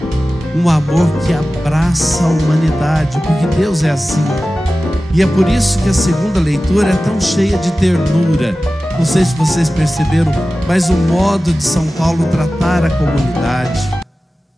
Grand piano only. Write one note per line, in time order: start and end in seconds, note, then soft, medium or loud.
0.01 0.38 E3 medium
0.01 0.38 G3 medium
0.01 0.38 A3 medium
0.01 0.39 C4 medium
0.43 0.84 C4 medium
0.43 0.84 C5 medium
0.88 0.98 C#4 medium
0.88 0.98 G#4 medium
0.88 0.98 A#4 medium
0.88 0.98 C#5 medium
0.99 1.15 D#4 medium
0.99 1.15 G4 medium
0.99 1.15 A#4 medium
0.99 1.15 D#5 medium
1.13 1.51 C#3 medium
1.13 1.51 F3 medium
1.13 1.51 G3 medium
1.13 1.26 A#3 medium
1.13 1.26 C4 medium
1.13 1.25 C5 loud
1.27 1.69 A#3 medium
1.27 1.69 D#4 medium
1.27 1.69 G4 medium
1.27 1.69 A#4 medium
1.56 1.97 D4 medium
1.56 1.97 D5 medium
1.99 2.26 D#3 medium
1.99 2.26 F3 medium
1.99 2.26 A#3 medium
1.99 2.27 C4 medium
1.99 2.11 D#4 medium
1.99 2.11 A#4 medium
1.99 2.11 C5 medium
1.99 2.11 D#5 medium
2.13 2.29 F4 medium
2.13 2.29 A#4 medium
2.13 2.29 C5 medium
2.13 2.29 F5 medium
2.29 2.66 D#3 medium
2.29 2.66 F3 medium
2.29 2.66 A#3 medium
2.29 2.66 D4 medium
2.29 2.40 D5 medium
2.38 2.39 B4 medium
2.42 2.67 C4 medium
2.42 2.70 F4 medium
2.42 2.84 G#4 medium
2.42 2.71 C5 medium
2.68 2.83 D3 medium
2.68 2.83 F3 medium
2.68 2.84 G#3 medium
2.68 2.84 C4 medium
2.68 3.12 F4 medium
2.68 3.12 F5 medium
2.72 3.12 C5 medium
2.72 3.12 D5 medium
3.15 3.25 G4 medium
3.15 3.20 G5 loud
3.21 3.24 G5 medium
3.25 3.42 G#4 medium
3.25 3.42 D#5 medium
3.25 3.42 F5 medium
3.25 3.42 G#5 loud
3.41 3.51 D#3 medium
3.41 3.52 F3 medium
3.41 3.52 G#3 medium
3.41 3.52 A#3 medium
3.41 3.53 F4 medium
3.41 3.53 B4 medium
3.41 3.53 C#5 medium
3.41 3.53 F5 medium
3.56 3.97 D#4 medium
3.56 3.81 G#4 medium
3.56 3.81 B4 medium
3.56 3.97 D#5 medium
3.84 4.25 F4 medium
3.84 4.25 F5 medium
4.09 4.37 D#3 medium
4.09 4.38 G3 medium
4.09 4.38 A#3 medium
4.09 4.38 D4 medium
4.29 4.39 G4 medium
4.29 4.39 C5 medium
4.29 4.39 D#5 medium
4.29 4.39 G5 loud
4.42 4.57 A4 medium
4.42 4.57 C#5 medium
4.42 4.57 E5 medium
4.42 4.57 A5 loud
4.56 4.66 F#4 medium
4.56 4.66 F#5 loud
4.68 5.10 G4 medium
4.68 4.94 C#5 medium
4.68 4.94 E5 medium
4.68 5.09 G5 medium
4.83 4.93 F3 medium
4.83 4.93 G#3 medium
4.83 4.94 C4 medium
4.83 4.94 D4 medium
5.23 5.51 F3 medium
5.23 5.51 G#3 medium
5.23 5.52 C4 medium
5.23 5.52 D4 medium
5.42 5.78 F4 medium
5.42 5.78 B4 medium
5.42 5.78 D5 medium
5.42 5.78 F5 loud
5.81 5.97 D4 medium
5.81 6.07 G4 medium
5.81 6.07 B4 medium
5.81 6.07 D5 medium
5.98 6.07 C2 medium
5.98 6.07 D#3 medium
5.98 6.08 G3 medium
5.98 6.07 A#3 medium
5.98 6.08 D4 medium
6.11 6.36 D#4 medium
6.11 6.36 A#4 medium
6.11 6.37 C5 medium
6.11 6.36 D#5 medium
6.53 6.79 D#3 medium
6.53 6.80 G3 medium
6.53 6.80 A#3 medium
6.53 6.80 D4 medium
6.81 7.19 D#3 medium
6.81 7.19 G3 medium
6.81 7.19 A#3 medium
6.81 7.19 F4 medium
6.81 7.20 G4 medium
6.81 7.20 C5 medium
6.81 7.20 D#5 medium
6.81 7.19 G5 loud
7.20 7.36 F3 medium
7.20 7.37 A3 medium
7.20 7.37 A#3 medium
7.20 7.37 D4 medium
7.20 7.49 E5 medium
7.24 7.49 E4 medium
7.53 7.78 F4 medium
7.53 7.78 A#4 medium
7.53 7.78 D5 medium
7.53 7.78 F5 medium
7.93 8.32 G#3 medium
7.93 8.32 A#3 medium
7.93 8.32 C#4 medium
7.93 8.33 E4 medium
7.98 8.08 D#5 medium
8.09 8.25 C#5 medium
8.25 8.35 B4 medium
8.38 8.53 C5 medium
8.55 8.65 B4 medium
8.66 8.81 D5 medium
8.83 8.93 D#5 medium
8.94 9.10 E5 medium
9.07 9.18 G3 medium
9.07 9.18 A3 medium
9.07 9.19 C4 medium
9.07 9.19 E4 medium
9.07 9.21 F5 medium
9.22 9.38 G5 medium
9.39 9.49 A5 loud
9.47 9.90 G#3 medium
9.47 9.91 C4 medium
9.47 9.91 C#4 medium
9.47 9.91 F4 medium
9.47 9.66 G#5 medium
9.67 9.77 C5 medium
9.80 9.95 F5 medium
9.97 10.06 G#5 loud
10.10 10.24 G5 medium
10.26 10.35 F5 loud
10.34 10.62 G3 medium
10.34 10.62 A#3 medium
10.34 10.63 C#4 medium
10.34 10.63 F4 medium
10.34 10.52 D#5 medium
10.55 10.64 C#5 medium
10.67 10.81 C5 medium
10.83 10.88 F5 medium
10.91 11.06 E3 medium
10.91 11.06 A3 medium
10.91 11.07 B3 medium
10.91 11.07 D4 medium
11.08 11.33 F3 medium
11.08 11.33 A#3 medium
11.08 11.34 C4 medium
11.08 11.34 D#4 medium
11.64 11.74 F3 medium
11.64 11.74 G#3 medium
11.64 11.75 C4 medium
11.64 11.75 D4 medium
12.20 12.30 F3 medium
12.20 12.31 G#3 medium
12.20 12.31 B3 medium
12.20 12.31 D#4 medium
12.25 12.34 C5 medium
12.36 12.51 B4 medium
12.52 12.61 A#4 medium
12.61 12.76 F3 medium
12.61 12.76 G#3 medium
12.61 12.76 B3 medium
12.61 12.77 D#4 medium
12.61 12.79 B4 medium
12.79 12.89 C#5 medium
12.91 13.07 D#5 medium
13.06 13.16 D#3 medium
13.06 13.16 G3 medium
13.06 13.17 A#3 medium
13.06 13.17 D4 medium
13.06 13.17 E5 loud
13.20 13.35 F5 medium
13.34 13.44 E3 medium
13.34 13.44 G3 medium
13.34 13.45 B3 medium
13.34 13.45 C#4 medium
13.34 13.46 G5 loud
13.49 13.64 F#5 medium
13.65 13.75 E5 loud
13.76 13.92 F#5 medium
13.92 14.03 G5 loud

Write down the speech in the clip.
um amor que abraça a humanidade, porque Deus é assim. E é por isso que a segunda leitura é tão cheia de ternura. Não sei se vocês perceberam, mas o modo de São Paulo tratar a comunidade.